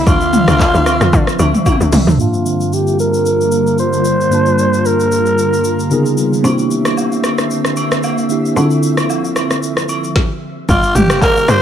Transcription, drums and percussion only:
0.07 kick, high agogo, shaker
0.21 shaker
0.33 mid tom, shaker
0.48 cross-stick, high agogo, shaker
0.60 kick, clap, low woodblock, shaker
0.75 shaker
0.86 cross-stick, high agogo, shaker
1.01 cross-stick, shaker
1.13 kick, shaker
1.27 cross-stick, shaker
1.39 high agogo, shaker
1.54 mid tom, shaker
1.66 kick, high tom, high agogo, low woodblock, shaker
1.81 shaker
1.92 mid tom, open hi-hat, shaker
2.08 floor tom, shaker
2.20 shaker
2.33 shaker
2.46 shaker
2.60 shaker
2.73 shaker
2.87 shaker
2.99 shaker
3.13 shaker
3.26 shaker
3.41 shaker
3.52 shaker
3.67 shaker
3.78 shaker
3.93 shaker
4.05 shaker
4.21 shaker
4.32 shaker
4.46 shaker
4.58 shaker
4.73 shaker
4.85 shaker
5.00 shaker
5.12 shaker
5.26 shaker
5.38 shaker
5.53 shaker
5.64 shaker
5.79 shaker
5.91 shaker
6.06 shaker
6.17 shaker
6.33 shaker
6.44 high agogo, shaker
6.58 shaker
6.71 shaker
6.85 cross-stick, high agogo, shaker
6.97 low woodblock, shaker
7.12 shaker
7.24 cross-stick, high agogo, shaker
7.38 cross-stick, shaker
7.50 shaker
7.65 cross-stick, shaker
7.76 high agogo, shaker
7.92 cross-stick, shaker
8.03 high agogo, low woodblock, shaker
8.18 shaker
8.29 shaker
8.45 shaker
8.56 high agogo, shaker
8.70 shaker
8.83 shaker
8.97 cross-stick, high agogo, shaker
9.10 low woodblock, shaker
9.24 shaker
9.36 cross-stick, high agogo, shaker
9.50 cross-stick, shaker
9.63 shaker
9.77 cross-stick, shaker
9.89 high agogo, shaker
10.04 shaker
10.16 kick, snare
10.69 kick, high agogo, shaker
10.83 shaker
10.95 mid tom, shaker
11.10 cross-stick, high agogo, shaker
11.22 kick, clap, low woodblock, shaker
11.37 shaker
11.48 cross-stick, high agogo, shaker

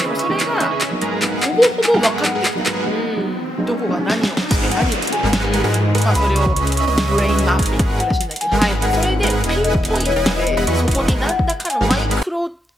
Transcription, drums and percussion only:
0.19 closed hi-hat
0.40 clap, closed hi-hat
0.60 closed hi-hat
0.81 clap, closed hi-hat
1.01 closed hi-hat
1.22 clap, closed hi-hat
1.43 clap, closed hi-hat
1.63 clap, closed hi-hat
1.84 clap, closed hi-hat
2.04 clap, closed hi-hat
2.25 clap, closed hi-hat
2.45 clap, closed hi-hat
2.66 clap, closed hi-hat
4.10 snare
4.23 snare
4.37 snare
4.51 kick, closed hi-hat, crash
4.71 closed hi-hat
4.82 kick
4.92 closed hi-hat
5.02 closed hi-hat
5.07 closed hi-hat
5.13 closed hi-hat
5.33 snare, closed hi-hat
5.54 closed hi-hat
5.74 closed hi-hat
5.95 closed hi-hat
5.98 closed hi-hat
6.02 closed hi-hat
6.15 closed hi-hat
6.36 closed hi-hat
6.46 kick
6.56 closed hi-hat
6.67 closed hi-hat
6.72 closed hi-hat
6.77 closed hi-hat
6.98 snare, closed hi-hat
7.18 closed hi-hat
7.39 closed hi-hat
7.59 kick, closed hi-hat
7.63 closed hi-hat
7.66 closed hi-hat
7.79 kick, closed hi-hat
8.00 closed hi-hat
8.10 kick
8.21 closed hi-hat
8.31 closed hi-hat
8.36 closed hi-hat
8.41 closed hi-hat
8.62 snare, closed hi-hat
8.82 closed hi-hat
9.03 closed hi-hat
9.23 closed hi-hat
9.27 closed hi-hat
9.30 closed hi-hat
9.44 closed hi-hat
9.64 closed hi-hat
9.75 kick
9.85 closed hi-hat
9.96 closed hi-hat
10.00 closed hi-hat
10.06 closed hi-hat
10.26 snare, closed hi-hat
10.47 closed hi-hat
10.67 closed hi-hat
10.88 kick, closed hi-hat
10.91 closed hi-hat
10.95 closed hi-hat
11.08 kick, closed hi-hat
11.29 closed hi-hat
11.39 kick
11.50 closed hi-hat
11.60 closed hi-hat
11.65 closed hi-hat
11.70 closed hi-hat
11.91 snare, closed hi-hat
12.11 closed hi-hat

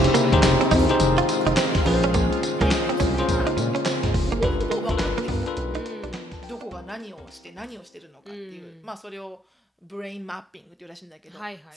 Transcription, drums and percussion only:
0.04 closed hi-hat
0.15 closed hi-hat, tambourine
0.32 kick, closed hi-hat
0.43 snare, clap, closed hi-hat, tambourine
0.61 closed hi-hat
0.71 kick, open hi-hat, tambourine
0.89 closed hi-hat
1.00 closed hi-hat, tambourine
1.18 closed hi-hat
1.29 closed hi-hat, tambourine
1.47 closed hi-hat
1.57 snare, clap, closed hi-hat, tambourine
1.75 kick, snare, closed hi-hat
1.86 open hi-hat
2.04 closed hi-hat
2.14 kick, closed hi-hat, tambourine
2.33 closed hi-hat
2.43 closed hi-hat, tambourine
2.61 kick, closed hi-hat
2.71 snare, clap, closed hi-hat, tambourine
2.90 closed hi-hat
3.00 kick, open hi-hat, tambourine
3.18 closed hi-hat
3.29 kick, closed hi-hat, tambourine
3.47 closed hi-hat
3.58 closed hi-hat, tambourine
3.76 closed hi-hat
3.85 snare, clap, closed hi-hat, tambourine
4.03 kick, snare, closed hi-hat
4.14 kick, open hi-hat
4.32 closed hi-hat
4.43 kick, closed hi-hat
4.61 closed hi-hat
4.72 closed hi-hat
4.89 kick, closed hi-hat
4.99 snare, clap, closed hi-hat
5.18 closed hi-hat
5.28 kick, open hi-hat
5.46 closed hi-hat
5.57 closed hi-hat
5.75 closed hi-hat
5.86 closed hi-hat
6.04 closed hi-hat
6.13 snare, clap, closed hi-hat
6.32 kick, snare, closed hi-hat
6.43 open hi-hat
6.61 closed hi-hat
6.71 kick, closed hi-hat
6.89 closed hi-hat
7.00 closed hi-hat
7.18 kick, closed hi-hat
7.28 snare, clap, closed hi-hat
7.47 closed hi-hat
7.57 kick, open hi-hat
7.75 closed hi-hat

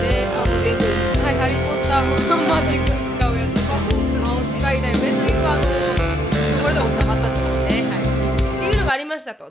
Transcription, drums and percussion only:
0.11 kick, closed hi-hat, tambourine
0.45 kick, closed hi-hat, tambourine
0.80 snare, closed hi-hat, tambourine
1.14 kick, closed hi-hat, tambourine
1.49 closed hi-hat, tambourine
1.67 tambourine
1.83 closed hi-hat, tambourine
2.18 snare, closed hi-hat, tambourine
2.52 closed hi-hat, tambourine
2.71 tambourine
2.86 kick, closed hi-hat, tambourine
3.21 kick, closed hi-hat, tambourine
3.38 tambourine
3.56 snare, closed hi-hat, tambourine
3.91 kick, closed hi-hat, tambourine
4.25 closed hi-hat, tambourine
4.43 tambourine
4.59 closed hi-hat, tambourine
4.77 tambourine
4.94 snare, closed hi-hat, tambourine
5.28 kick, closed hi-hat, tambourine
5.47 tambourine
5.63 kick, closed hi-hat, tambourine
5.97 kick, closed hi-hat, tambourine
6.14 tambourine
6.32 snare, closed hi-hat, tambourine
6.66 closed hi-hat, tambourine
7.01 kick, closed hi-hat, tambourine
7.35 closed hi-hat, tambourine
7.52 tambourine
7.70 snare, closed hi-hat, tambourine
8.03 closed hi-hat, tambourine
8.22 tambourine
8.38 kick, closed hi-hat, tambourine
8.73 kick, closed hi-hat, tambourine

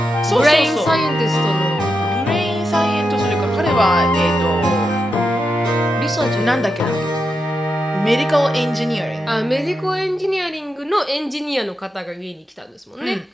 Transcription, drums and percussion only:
0.39 frame drum
0.62 frame drum
0.86 frame drum
1.80 frame drum
2.03 frame drum
2.27 frame drum
3.20 frame drum
3.43 frame drum
3.66 frame drum
4.63 frame drum
4.88 frame drum
5.13 frame drum
6.21 frame drum
6.50 frame drum
6.80 frame drum

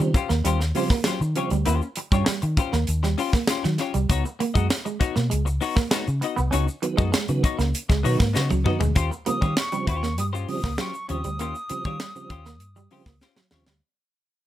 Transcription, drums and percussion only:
0.00 shaker
0.14 kick, closed hi-hat, shaker
0.30 snare, shaker
0.45 closed hi-hat, shaker
0.61 snare, shaker
0.75 open hi-hat, shaker
0.90 kick, snare, shaker
1.04 snare, closed hi-hat, shaker
1.22 shaker
1.36 closed hi-hat
1.50 closed hi-hat, shaker
1.66 closed hi-hat, shaker
1.82 shaker
1.96 closed hi-hat
2.12 kick, shaker
2.26 snare, closed hi-hat, shaker
2.42 closed hi-hat, shaker
2.57 kick, closed hi-hat, shaker
2.73 snare, shaker
2.87 closed hi-hat, shaker
3.03 snare, shaker
3.18 open hi-hat, shaker
3.33 kick, snare, shaker
3.47 snare, closed hi-hat, shaker
3.64 snare, shaker
3.78 snare, closed hi-hat
3.94 closed hi-hat, shaker
4.09 kick, closed hi-hat, shaker
4.26 shaker
4.40 closed hi-hat
4.55 kick, shaker
4.70 snare, closed hi-hat, shaker
4.86 shaker
5.01 kick, closed hi-hat, shaker
5.16 snare, shaker
5.31 closed hi-hat, shaker
5.47 shaker
5.61 open hi-hat, shaker
5.77 kick, snare, shaker
5.91 snare, closed hi-hat, shaker
6.08 shaker
6.22 closed hi-hat
6.37 shaker
6.52 closed hi-hat, shaker
6.68 shaker
6.83 closed hi-hat
6.98 kick, shaker
7.14 snare, closed hi-hat, shaker
7.28 closed hi-hat, shaker
7.44 kick, closed hi-hat, shaker
7.59 snare, shaker
7.75 closed hi-hat, shaker
7.90 kick, snare, shaker
8.05 open hi-hat, shaker
8.20 kick, snare, shaker
8.35 snare, shaker
8.50 high tom, shaker
8.66 mid tom
8.81 floor tom, shaker
8.96 kick, closed hi-hat, shaker
9.12 shaker
9.26 closed hi-hat, shaker
9.42 kick, shaker
9.57 snare, closed hi-hat, shaker
9.72 closed hi-hat, shaker
9.87 kick, closed hi-hat
10.03 snare, shaker
10.18 closed hi-hat, shaker
10.35 shaker
10.49 open hi-hat
10.64 kick, snare, shaker
10.78 snare, closed hi-hat, shaker
10.94 shaker
11.09 closed hi-hat
11.24 closed hi-hat, shaker
11.39 closed hi-hat, shaker
11.55 shaker
11.69 closed hi-hat, shaker
11.85 kick, shaker
12.00 snare, closed hi-hat, shaker
12.16 shaker
12.30 kick, closed hi-hat
12.45 snare, shaker
12.60 closed hi-hat, shaker
12.76 shaker
12.91 open hi-hat
13.06 kick, snare, shaker
13.21 snare, shaker
13.36 snare, shaker
13.51 snare
13.66 snare, shaker

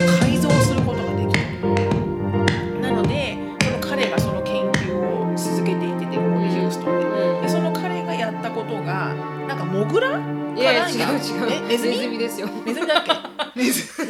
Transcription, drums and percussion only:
0.07 tambourine, shaker
0.21 kick, closed hi-hat, high tom, tambourine, shaker
0.36 shaker
0.50 mid tom, open hi-hat, tambourine, shaker
0.64 floor tom, shaker
0.78 kick
1.34 finger snap, kick
1.77 finger snap
1.91 kick
2.48 finger snap, kick
3.04 kick
3.61 finger snap, kick
4.03 finger snap
4.18 kick
4.74 finger snap, kick

